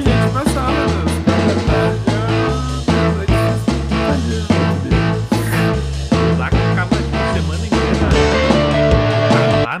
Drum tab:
CC |----------------|----------------|----------------|----------------|
RD |----------------|----------------|----------------|----------------|
HH |o-o-o-o---------|o-o-o-o-o-o-o-o-|o-o-o-o-o-o-o-o-|o-o-o-o-o-o-o-o-|
SD |----o---o-o-oooo|----o-------o---|----o-------o---|----o-------o---|
FT |----------------|----------------|----------------|----------------|
BD |o---------------|o---------------|o---------------|o---------------|

CC |----------------|x---------------|
RD |----------------|--x-x-x-x-x-x-x-|
HH |o-o-o-o-o-o-o---|----------------|
SD |----o-------o-o-|---oo-------o---|
FT |---------------o|----------------|
BD |o---------------|o-------o-------|